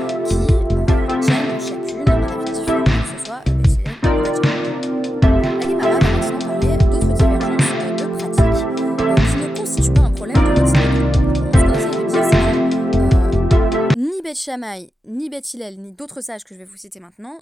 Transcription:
Already playing: C4 F4 G4 A4 E5
0.09 closed hi-hat
0.30 F1, closed hi-hat
0.49 kick, closed hi-hat
0.70 F1, closed hi-hat
0.87 C4 F4 G4 A4 E5, kick, closed hi-hat
1.08 C4 F4 G4 A4 E5, closed hi-hat
1.28 snare, closed hi-hat
1.49 closed hi-hat
1.67 closed hi-hat
1.88 closed hi-hat
2.06 A1 C4 E4 G4 A4 E5, kick, closed hi-hat
2.28 closed hi-hat
2.46 closed hi-hat
2.67 C4 E4 G4 A4 E5, muted fretless electric bass stroke, closed hi-hat
2.85 A1, snare, closed hi-hat
3.07 closed hi-hat
3.25 closed hi-hat
3.46 C2, closed hi-hat
3.65 kick, closed hi-hat
3.86 snare, closed hi-hat
4.03 C4 D#4 F4 A#4 D5, kick, closed hi-hat
4.25 closed hi-hat
4.43 snare, closed hi-hat
4.65 closed hi-hat
4.83 closed hi-hat
5.04 closed hi-hat
5.22 F1 F3 A3 C4 F4 G4 A4 E5, kick, closed hi-hat
5.44 snare, closed hi-hat
5.62 closed hi-hat
5.82 C4 F4 G4 A4 E5, closed hi-hat
6.01 F1, snare, closed hi-hat
6.22 closed hi-hat
6.41 closed hi-hat
6.62 F1, closed hi-hat
6.80 kick, closed hi-hat
7.01 F1, closed hi-hat
7.19 C4 F4 G4 A4 E5, kick, closed hi-hat
7.39 C4 F4 G4 A4 E5, closed hi-hat
7.59 snare, closed hi-hat
7.80 closed hi-hat
7.98 closed hi-hat
8.19 closed hi-hat
8.37 A1 E3 C4 E4 G4 A4 E5, kick, closed hi-hat
8.59 closed hi-hat
8.77 closed hi-hat
8.98 C4 E4 G4 A4 E5, muted fretless electric bass stroke, closed hi-hat
9.17 A1, snare, closed hi-hat
9.38 closed hi-hat
9.56 closed hi-hat
9.77 C2, closed hi-hat
9.96 D#3 A#3 F4 D5, kick, closed hi-hat
10.17 closed hi-hat
10.34 C4 D#4 F4 A#4 D5, kick, closed hi-hat
10.56 C2, closed hi-hat
10.75 snare, closed hi-hat
10.96 closed hi-hat
11.14 kick, closed hi-hat
11.35 closed hi-hat
11.53 F1 F3 A3 C4 F4 G4 A4 E5, kick, closed hi-hat
11.74 snare, closed hi-hat
11.93 closed hi-hat
12.13 C4 F4 G4 A4 E5, closed hi-hat
12.32 F1, snare, closed hi-hat
12.53 closed hi-hat
12.72 closed hi-hat
12.93 F1, closed hi-hat
13.11 kick, closed hi-hat
13.32 F1, closed hi-hat
13.50 C4 F4 G4 A4 E5, kick, closed hi-hat
13.71 C4 F4 G4 A4 E5, closed hi-hat
13.90 snare, closed hi-hat

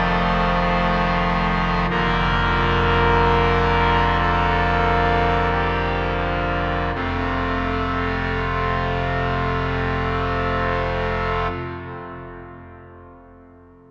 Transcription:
Already playing: F1 F2 D#3 F3 A3 C5
1.90 F1 F2 D3 F3 A#3 A#4
4.22 A4
5.53 G4
6.94 F1 F2 C3 A3 C4 F4

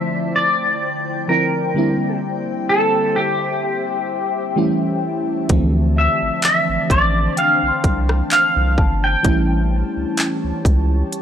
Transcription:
Already playing: D3 F3 A3 C4 E4 C5 D5 E5 G5
0.36 D5
1.28 D3 F3 C4 E4 A#4
1.74 D3 G3 A#3 C4 E4 G4 C5 E5 G5
2.69 A4
3.16 G4
4.56 E3 G3 A3 C#4 E4 C#5 A5
5.49 D2 D3 F3 A3 C4 D4 C5 D5, kick, closed hi-hat
5.53 E3
5.96 E5
6.22 A1
6.42 E5, clap, closed hi-hat
6.69 A1
6.90 A1 D5, kick, closed hi-hat
7.37 F5 G5, closed hi-hat
7.63 C2
7.68 C6
7.84 C2, kick, closed hi-hat
8.09 cross-stick
8.31 F5, clap, closed hi-hat
8.57 C2
8.78 G1 A5, kick
9.04 G5
9.23 A1 E3 G3 A3 C#4 G4 C#5, kick, closed hi-hat
9.27 E4
9.97 C#2
10.17 clap, closed hi-hat
10.44 C#2
10.65 C#2, kick, closed hi-hat
11.13 closed hi-hat

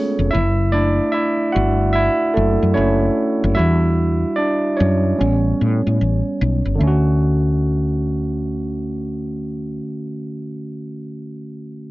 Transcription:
Already playing: G#3 A3 B3 C#4 F4 G#4 A4 C#5
0.19 F1
0.31 F#1 E4 E5
0.72 A3 D4 E4 D5
1.12 E4 E5
1.52 G1 F#4 F#5
1.93 E4 E5
2.34 F#1 A3 A4
2.63 F#2
2.74 F#1 A3 C#4 E4 C#5
3.44 F#1
3.55 G3 D4 E4 F#4 E5
3.59 E2
4.36 D4 D5
4.77 F#2 C#4 C#5
5.18 A1 G3 B3 C#4
5.61 A2
5.87 A2
6.01 A1
6.41 B1
6.66 G1
6.75 D3 A3
6.81 D2 C#4
6.87 F#4

